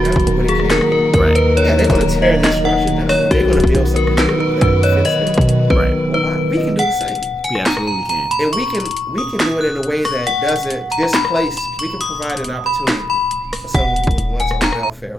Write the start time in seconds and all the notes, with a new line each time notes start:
Already playing: D#1 D#3 A#3 F#4 A#4
0.05 F#3, closed hi-hat
0.12 D#1, kick, closed hi-hat
0.20 closed hi-hat
0.27 D#1 D#3, closed hi-hat
0.48 A#3 G#4, closed hi-hat
0.59 cross-stick
0.70 D#3 A#4, snare, clap, closed hi-hat
0.81 cross-stick
0.92 D#4 A#4
1.14 D#2 D#3 A#4, kick, closed hi-hat
1.35 B4 D#5, closed hi-hat
1.57 D#3 C#5, closed hi-hat
1.79 F#3, closed hi-hat
1.84 closed hi-hat
1.90 D#1, kick, closed hi-hat
1.95 closed hi-hat
2.01 D#3, closed hi-hat
2.22 A#3 D#5
2.44 D#3 D#5, snare, clap, closed hi-hat
2.65 D#4 F#5
2.87 D#3, closed hi-hat
3.09 C#5 D#5, cross-stick, open hi-hat
3.31 B1 D#3 B3 F#4 B4, kick, closed hi-hat
3.53 F#3, closed hi-hat
3.60 B1, kick, closed hi-hat
3.67 closed hi-hat
3.74 B1 D#3, closed hi-hat
3.96 B3 A#4, closed hi-hat
4.07 cross-stick
4.18 D#3 B4, snare, clap, closed hi-hat
4.29 cross-stick
4.40 D#4 B4
4.61 F#2 D#3 B4, kick, closed hi-hat
4.83 C#5 D#5, closed hi-hat
5.05 D#3 D#5, closed hi-hat
5.27 F#3, closed hi-hat
5.34 B2, kick, closed hi-hat
5.41 closed hi-hat
5.48 D#3, closed hi-hat
5.70 B1 B3 B4, kick
5.92 D#3
6.14 D#4 B4
6.36 D#3
6.57 D#5
6.79 F#5, closed hi-hat
7.01 closed hi-hat
7.08 closed hi-hat
7.15 closed hi-hat
7.23 closed hi-hat
7.44 G#5, closed hi-hat
7.55 cross-stick
7.66 A#5, snare, clap, closed hi-hat
7.77 cross-stick
7.87 A#5
8.09 A#5, closed hi-hat
8.31 B5, closed hi-hat
8.53 C#6, closed hi-hat
8.75 closed hi-hat
8.80 closed hi-hat
8.86 closed hi-hat
8.91 closed hi-hat
8.97 closed hi-hat
9.18 D#6
9.40 D#6, snare, clap, closed hi-hat
9.61 F#6
9.83 closed hi-hat
10.05 C#6, cross-stick, open hi-hat
10.27 F#5, closed hi-hat
10.49 closed hi-hat
10.56 closed hi-hat
10.63 closed hi-hat
10.70 closed hi-hat
10.91 A#5, closed hi-hat
11.03 cross-stick
11.14 B5, snare, clap, closed hi-hat
11.25 cross-stick
11.36 B5
11.57 B5, closed hi-hat
11.79 C#6, closed hi-hat
12.01 D#6, closed hi-hat
12.22 closed hi-hat
12.30 closed hi-hat
12.37 closed hi-hat
12.44 closed hi-hat
12.66 B5
12.88 snare, clap, closed hi-hat
13.10 B5
13.31 closed hi-hat
13.53 cross-stick, open hi-hat
13.74 D#1 F#5, kick, closed hi-hat
13.96 closed hi-hat
14.04 D#1, kick, closed hi-hat
14.11 closed hi-hat
14.18 D#1, closed hi-hat
14.40 G#5, closed hi-hat
14.51 cross-stick
14.62 A#5, snare, clap, closed hi-hat
14.72 cross-stick
14.83 A#5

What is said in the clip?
now, but what it can be. Right. Yeah, they're going to tear these structures down, but they're going to build something new that fits them. Right. Well, why? We can do the same, We absolutely can. and we can we can do it in a way that doesn't displace. We can provide an opportunity for someone who was once on welfare,